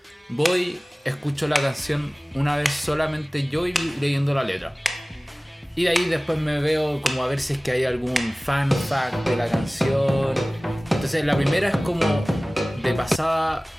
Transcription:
0, 0, Header, 1, 3, 480
1, 0, Start_track
1, 0, Tempo, 550459
1, 1836, Time_signature, 4, 2, 24, 8
1, 11476, End_track
2, 0, Start_track
2, 0, Title_t, "FM bass"
2, 0, Program_c, 0, 39
2, 7596, Note_on_c, 0, 33, 110
2, 7768, Note_off_c, 0, 33, 0
2, 7956, Note_on_c, 0, 33, 94
2, 8042, Note_off_c, 0, 33, 0
2, 8076, Note_on_c, 0, 33, 96
2, 8248, Note_off_c, 0, 33, 0
2, 8554, Note_on_c, 0, 45, 95
2, 8726, Note_off_c, 0, 45, 0
2, 8916, Note_on_c, 0, 33, 92
2, 9002, Note_off_c, 0, 33, 0
2, 9036, Note_on_c, 0, 33, 90
2, 9208, Note_off_c, 0, 33, 0
2, 9276, Note_on_c, 0, 33, 90
2, 9448, Note_off_c, 0, 33, 0
2, 9516, Note_on_c, 0, 32, 102
2, 9688, Note_off_c, 0, 32, 0
2, 9876, Note_on_c, 0, 32, 92
2, 9962, Note_off_c, 0, 32, 0
2, 9995, Note_on_c, 0, 32, 90
2, 10167, Note_off_c, 0, 32, 0
2, 10475, Note_on_c, 0, 44, 104
2, 10647, Note_off_c, 0, 44, 0
2, 10836, Note_on_c, 0, 32, 93
2, 10922, Note_off_c, 0, 32, 0
2, 10955, Note_on_c, 0, 32, 87
2, 11127, Note_off_c, 0, 32, 0
2, 11196, Note_on_c, 0, 34, 94
2, 11368, Note_off_c, 0, 34, 0
2, 11436, Note_on_c, 0, 33, 106
2, 11476, Note_off_c, 0, 33, 0
2, 11476, End_track
3, 0, Start_track
3, 0, Title_t, "Drums"
3, 397, Note_on_c, 9, 26, 104
3, 485, Note_off_c, 9, 26, 0
3, 1358, Note_on_c, 9, 26, 112
3, 1445, Note_off_c, 9, 26, 0
3, 2318, Note_on_c, 9, 26, 113
3, 2405, Note_off_c, 9, 26, 0
3, 3278, Note_on_c, 9, 26, 110
3, 3365, Note_off_c, 9, 26, 0
3, 4238, Note_on_c, 9, 26, 110
3, 4325, Note_off_c, 9, 26, 0
3, 5198, Note_on_c, 9, 26, 116
3, 5285, Note_off_c, 9, 26, 0
3, 6157, Note_on_c, 9, 26, 109
3, 6244, Note_off_c, 9, 26, 0
3, 7117, Note_on_c, 9, 26, 109
3, 7204, Note_off_c, 9, 26, 0
3, 7596, Note_on_c, 9, 36, 98
3, 7596, Note_on_c, 9, 38, 49
3, 7596, Note_on_c, 9, 49, 89
3, 7683, Note_off_c, 9, 36, 0
3, 7683, Note_off_c, 9, 38, 0
3, 7683, Note_off_c, 9, 49, 0
3, 8076, Note_on_c, 9, 38, 50
3, 8163, Note_off_c, 9, 38, 0
3, 8316, Note_on_c, 9, 36, 89
3, 8403, Note_off_c, 9, 36, 0
3, 8554, Note_on_c, 9, 36, 96
3, 8556, Note_on_c, 9, 38, 58
3, 8641, Note_off_c, 9, 36, 0
3, 8643, Note_off_c, 9, 38, 0
3, 8795, Note_on_c, 9, 36, 94
3, 8882, Note_off_c, 9, 36, 0
3, 9036, Note_on_c, 9, 38, 58
3, 9123, Note_off_c, 9, 38, 0
3, 9516, Note_on_c, 9, 36, 98
3, 9516, Note_on_c, 9, 38, 58
3, 9603, Note_off_c, 9, 36, 0
3, 9603, Note_off_c, 9, 38, 0
3, 9877, Note_on_c, 9, 36, 100
3, 9964, Note_off_c, 9, 36, 0
3, 9997, Note_on_c, 9, 38, 60
3, 10084, Note_off_c, 9, 38, 0
3, 10236, Note_on_c, 9, 36, 92
3, 10324, Note_off_c, 9, 36, 0
3, 10477, Note_on_c, 9, 38, 63
3, 10564, Note_off_c, 9, 38, 0
3, 10715, Note_on_c, 9, 36, 100
3, 10802, Note_off_c, 9, 36, 0
3, 10956, Note_on_c, 9, 38, 67
3, 11043, Note_off_c, 9, 38, 0
3, 11436, Note_on_c, 9, 36, 99
3, 11436, Note_on_c, 9, 38, 67
3, 11436, Note_on_c, 9, 42, 92
3, 11476, Note_off_c, 9, 36, 0
3, 11476, Note_off_c, 9, 38, 0
3, 11476, Note_off_c, 9, 42, 0
3, 11476, End_track
0, 0, End_of_file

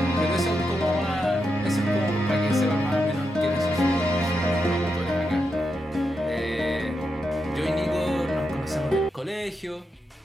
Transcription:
0, 0, Header, 1, 4, 480
1, 0, Start_track
1, 0, Tempo, 426743
1, 1382, Time_signature, 5, 2, 24, 8
1, 10227, End_track
2, 0, Start_track
2, 0, Title_t, "Nylon-string guitar"
2, 0, Program_c, 0, 24
2, 0, Note_on_c, 0, 61, 75
2, 142, Note_off_c, 0, 61, 0
2, 191, Note_on_c, 0, 63, 65
2, 377, Note_off_c, 0, 63, 0
2, 431, Note_on_c, 0, 65, 77
2, 616, Note_off_c, 0, 65, 0
2, 669, Note_on_c, 0, 65, 68
2, 854, Note_off_c, 0, 65, 0
2, 907, Note_on_c, 0, 63, 76
2, 1092, Note_off_c, 0, 63, 0
2, 1142, Note_on_c, 0, 61, 69
2, 1328, Note_off_c, 0, 61, 0
2, 1381, Note_on_c, 0, 63, 80
2, 1567, Note_off_c, 0, 63, 0
2, 1619, Note_on_c, 0, 61, 74
2, 1805, Note_off_c, 0, 61, 0
2, 1859, Note_on_c, 0, 61, 79
2, 2045, Note_off_c, 0, 61, 0
2, 2096, Note_on_c, 0, 63, 68
2, 2283, Note_off_c, 0, 63, 0
2, 2339, Note_on_c, 0, 65, 75
2, 2524, Note_off_c, 0, 65, 0
2, 2578, Note_on_c, 0, 63, 69
2, 2763, Note_off_c, 0, 63, 0
2, 2812, Note_on_c, 0, 60, 85
2, 2999, Note_off_c, 0, 60, 0
2, 3043, Note_on_c, 0, 61, 64
2, 3234, Note_off_c, 0, 61, 0
2, 3282, Note_on_c, 0, 63, 80
2, 3473, Note_off_c, 0, 63, 0
2, 3528, Note_on_c, 0, 61, 64
2, 3716, Note_off_c, 0, 61, 0
2, 3768, Note_on_c, 0, 63, 80
2, 3956, Note_off_c, 0, 63, 0
2, 4006, Note_on_c, 0, 63, 71
2, 4195, Note_off_c, 0, 63, 0
2, 4252, Note_on_c, 0, 61, 76
2, 4440, Note_off_c, 0, 61, 0
2, 4495, Note_on_c, 0, 63, 63
2, 4682, Note_off_c, 0, 63, 0
2, 4737, Note_on_c, 0, 61, 74
2, 4924, Note_off_c, 0, 61, 0
2, 4981, Note_on_c, 0, 63, 64
2, 5169, Note_off_c, 0, 63, 0
2, 5228, Note_on_c, 0, 65, 77
2, 5416, Note_off_c, 0, 65, 0
2, 5474, Note_on_c, 0, 65, 65
2, 5663, Note_off_c, 0, 65, 0
2, 5719, Note_on_c, 0, 63, 71
2, 5908, Note_off_c, 0, 63, 0
2, 5968, Note_on_c, 0, 61, 62
2, 6154, Note_off_c, 0, 61, 0
2, 6213, Note_on_c, 0, 63, 65
2, 6396, Note_off_c, 0, 63, 0
2, 6448, Note_on_c, 0, 61, 58
2, 6634, Note_off_c, 0, 61, 0
2, 6685, Note_on_c, 0, 61, 66
2, 6872, Note_off_c, 0, 61, 0
2, 6938, Note_on_c, 0, 63, 59
2, 7120, Note_off_c, 0, 63, 0
2, 7169, Note_on_c, 0, 65, 61
2, 7355, Note_off_c, 0, 65, 0
2, 7410, Note_on_c, 0, 63, 59
2, 7596, Note_off_c, 0, 63, 0
2, 7647, Note_on_c, 0, 60, 65
2, 7835, Note_off_c, 0, 60, 0
2, 7886, Note_on_c, 0, 61, 62
2, 8074, Note_off_c, 0, 61, 0
2, 8129, Note_on_c, 0, 63, 68
2, 8316, Note_off_c, 0, 63, 0
2, 8370, Note_on_c, 0, 61, 60
2, 8556, Note_off_c, 0, 61, 0
2, 8607, Note_on_c, 0, 63, 66
2, 8794, Note_off_c, 0, 63, 0
2, 8841, Note_on_c, 0, 63, 63
2, 9029, Note_off_c, 0, 63, 0
2, 9075, Note_on_c, 0, 61, 65
2, 9264, Note_off_c, 0, 61, 0
2, 9317, Note_on_c, 0, 63, 62
2, 9504, Note_off_c, 0, 63, 0
2, 9552, Note_on_c, 0, 61, 71
2, 9740, Note_off_c, 0, 61, 0
2, 9789, Note_on_c, 0, 63, 55
2, 9978, Note_off_c, 0, 63, 0
2, 10027, Note_on_c, 0, 67, 75
2, 10216, Note_off_c, 0, 67, 0
2, 10227, End_track
3, 0, Start_track
3, 0, Title_t, "String section"
3, 0, Program_c, 1, 48
3, 0, Note_on_c, 1, 48, 61
3, 0, Note_on_c, 1, 58, 57
3, 0, Note_on_c, 1, 65, 70
3, 1352, Note_off_c, 1, 65, 0
3, 1353, Note_off_c, 1, 58, 0
3, 1376, Note_on_c, 1, 63, 74
3, 1381, Note_on_c, 1, 56, 65
3, 3746, Note_off_c, 1, 63, 0
3, 3748, Note_off_c, 1, 56, 0
3, 3764, Note_on_c, 1, 65, 82
3, 3769, Note_on_c, 1, 58, 64
3, 6156, Note_off_c, 1, 48, 0
3, 6174, Note_off_c, 1, 65, 0
3, 6176, Note_off_c, 1, 58, 0
3, 10227, End_track
4, 0, Start_track
4, 0, Title_t, "Cello"
4, 0, Program_c, 2, 42
4, 0, Note_on_c, 2, 41, 77
4, 1382, Note_on_c, 2, 44, 78
4, 1399, Note_off_c, 2, 41, 0
4, 3773, Note_on_c, 2, 41, 81
4, 3790, Note_off_c, 2, 44, 0
4, 6157, Note_off_c, 2, 41, 0
4, 6198, Note_on_c, 2, 39, 68
4, 10227, Note_off_c, 2, 39, 0
4, 10227, End_track
0, 0, End_of_file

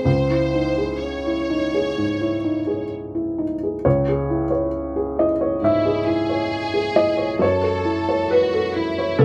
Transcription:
0, 0, Header, 1, 3, 480
1, 0, Start_track
1, 0, Key_signature, 4, "minor"
1, 0, Tempo, 949367
1, 26, Time_signature, 4, 2, 24, 8
1, 1946, Tempo, 890208
1, 4856, End_track
2, 0, Start_track
2, 0, Title_t, "Felt piano"
2, 0, Program_c, 0, 0
2, 0, Control_c, 0, 64, 127
2, 25, Note_on_c, 0, 37, 42
2, 35, Control_c, 0, 64, 0
2, 140, Control_c, 0, 64, 127
2, 152, Note_on_c, 0, 64, 32
2, 274, Note_on_c, 0, 63, 33
2, 342, Note_off_c, 0, 64, 0
2, 394, Note_on_c, 0, 68, 33
2, 463, Note_off_c, 0, 63, 0
2, 640, Note_on_c, 0, 64, 29
2, 759, Note_on_c, 0, 63, 34
2, 778, Note_off_c, 0, 68, 0
2, 829, Note_off_c, 0, 64, 0
2, 881, Note_on_c, 0, 68, 37
2, 949, Note_off_c, 0, 63, 0
2, 972, Note_off_c, 0, 37, 0
2, 1000, Note_on_c, 0, 44, 32
2, 1070, Note_off_c, 0, 68, 0
2, 1119, Note_on_c, 0, 64, 33
2, 1188, Note_off_c, 0, 44, 0
2, 1235, Note_on_c, 0, 63, 33
2, 1307, Note_off_c, 0, 64, 0
2, 1350, Note_on_c, 0, 68, 30
2, 1424, Note_off_c, 0, 63, 0
2, 1592, Note_on_c, 0, 64, 30
2, 1711, Note_on_c, 0, 63, 30
2, 1734, Note_off_c, 0, 68, 0
2, 1783, Note_off_c, 0, 64, 0
2, 1837, Note_on_c, 0, 68, 33
2, 1900, Note_off_c, 0, 63, 0
2, 1946, Note_on_c, 0, 73, 71
2, 1949, Note_on_c, 0, 37, 50
2, 1950, Note_off_c, 0, 68, 0
2, 1956, Control_c, 0, 64, 0
2, 2042, Control_c, 0, 64, 127
2, 2074, Note_on_c, 0, 68, 39
2, 2190, Note_on_c, 0, 64, 43
2, 2266, Note_off_c, 0, 68, 0
2, 2292, Note_off_c, 0, 73, 0
2, 2300, Note_on_c, 0, 73, 42
2, 2383, Note_off_c, 0, 64, 0
2, 2545, Note_on_c, 0, 68, 39
2, 2668, Note_on_c, 0, 64, 45
2, 2670, Note_on_c, 0, 75, 67
2, 2690, Note_off_c, 0, 73, 0
2, 2741, Note_off_c, 0, 68, 0
2, 2788, Note_on_c, 0, 73, 46
2, 2863, Note_off_c, 0, 64, 0
2, 2893, Note_off_c, 0, 37, 0
2, 2895, Note_off_c, 0, 75, 0
2, 2901, Note_on_c, 0, 44, 40
2, 2913, Note_on_c, 0, 76, 68
2, 2984, Note_off_c, 0, 73, 0
2, 3027, Note_on_c, 0, 68, 46
2, 3100, Note_off_c, 0, 44, 0
2, 3141, Note_on_c, 0, 64, 46
2, 3223, Note_off_c, 0, 68, 0
2, 3265, Note_on_c, 0, 73, 42
2, 3340, Note_off_c, 0, 64, 0
2, 3503, Note_on_c, 0, 68, 44
2, 3612, Note_off_c, 0, 76, 0
2, 3624, Note_on_c, 0, 64, 42
2, 3624, Note_on_c, 0, 75, 77
2, 3652, Note_off_c, 0, 73, 0
2, 3700, Note_off_c, 0, 68, 0
2, 3738, Note_on_c, 0, 73, 45
2, 3821, Note_off_c, 0, 64, 0
2, 3852, Note_off_c, 0, 75, 0
2, 3855, Note_on_c, 0, 42, 54
2, 3862, Note_off_c, 0, 73, 0
2, 3870, Note_on_c, 0, 73, 78
2, 3882, Control_c, 0, 64, 0
2, 3965, Control_c, 0, 64, 127
2, 3979, Note_on_c, 0, 69, 45
2, 4103, Note_on_c, 0, 64, 44
2, 4178, Note_off_c, 0, 69, 0
2, 4223, Note_off_c, 0, 73, 0
2, 4231, Note_on_c, 0, 73, 52
2, 4300, Note_off_c, 0, 64, 0
2, 4350, Note_on_c, 0, 71, 73
2, 4472, Note_on_c, 0, 69, 45
2, 4594, Note_on_c, 0, 64, 50
2, 4612, Note_off_c, 0, 73, 0
2, 4661, Note_off_c, 0, 69, 0
2, 4715, Note_on_c, 0, 73, 52
2, 4781, Note_off_c, 0, 64, 0
2, 4795, Note_off_c, 0, 42, 0
2, 4803, Note_off_c, 0, 71, 0
2, 4824, Note_on_c, 0, 69, 78
2, 4826, Note_on_c, 0, 49, 47
2, 4856, Note_off_c, 0, 49, 0
2, 4856, Note_off_c, 0, 69, 0
2, 4856, Note_off_c, 0, 73, 0
2, 4856, End_track
3, 0, Start_track
3, 0, Title_t, "Violin section"
3, 0, Program_c, 1, 48
3, 21, Note_on_c, 1, 72, 62
3, 495, Note_off_c, 1, 72, 0
3, 501, Note_on_c, 1, 73, 50
3, 1468, Note_off_c, 1, 73, 0
3, 2914, Note_on_c, 1, 64, 56
3, 3138, Note_off_c, 1, 64, 0
3, 3150, Note_on_c, 1, 68, 72
3, 3866, Note_on_c, 1, 69, 68
3, 3871, Note_off_c, 1, 68, 0
3, 4339, Note_off_c, 1, 69, 0
3, 4354, Note_on_c, 1, 66, 68
3, 4590, Note_off_c, 1, 66, 0
3, 4590, Note_on_c, 1, 64, 65
3, 4826, Note_off_c, 1, 64, 0
3, 4832, Note_on_c, 1, 61, 68
3, 4856, Note_off_c, 1, 61, 0
3, 4856, End_track
0, 0, End_of_file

